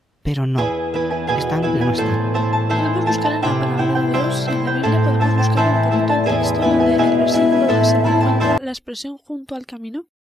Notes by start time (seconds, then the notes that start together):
0.58 E2 E4 G#4 B4 E5 G#5
0.94 E3 E4 B4 E5 G#5
1.11 E4 B4 G#5
1.27 B2 E4 G#4 B4 E5 G#5
1.62 E3 E4 B4 E5 G#5
1.81 E4 B4 G#5
1.98 A2 E4 A4 C5 E5 A5
2.34 A3 E4 C5 E5 A5
2.53 E4 C5 A5
2.69 E3 E4 A4 C5 E5 A5
3.06 A3 E4 C5 E5 A5
3.24 E4 C5 A5
3.43 C3 E4 G4 C5 E5 G5
3.77 E4 C5 E5 G5
3.95 E4 C5 G5
4.14 G3 E4 G4 C5 E5 G5
4.47 E4 C5 E5 G5
4.67 E4 C5 G5
4.83 A2 E4 A4 C5 E5 A5
5.20 A3 E4 C5 E5 A5
5.38 E4 C5 G5 A5
5.56 E3 E4 A4 C5 E5 A5
5.75 E5
5.91 A3 E4 C5 E5 A5
6.09 E4 C5 D5 A5
6.26 E2 E4 G#4 B4 E5 G#5
6.61 G#3 B3 E4 B4 E5 G#5
6.80 E4 B4 G#5
6.98 B2 E4 G#4 B4 E5 G#5
7.32 G#3 B3 E4 B4 E5 G#5
7.52 E4 B4 G#5
7.68 A2 E4 A4 C5 E5 A5
8.04 A3 C4 E4 C5 E5 A5 B5
8.09 A5
8.21 E4 C5 G5 A5
8.40 E2 E4 A4 C5 E5 A5